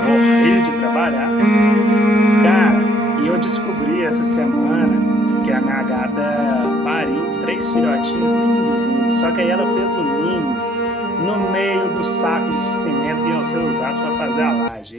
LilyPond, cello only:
\new Staff \with { instrumentName = "Cello" } { \clef bass \time 4/4 \key bes \mixolydian \tempo 4 = 66 bes4 r8 aes8 aes4. r8 | f2 d8 ees8 f4 | aes4. g8 aes8 aes4 bes8 | g4 g4 ees4. r8 | }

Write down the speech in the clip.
Morri de trabalhar. Cara, e eu descobri essa semana que a minha gata pariu três filhotinhos lindos, lindos. Só que aí ela fez o ninho no meio dos sacos de cimento que iam ser usados para fazer a laje.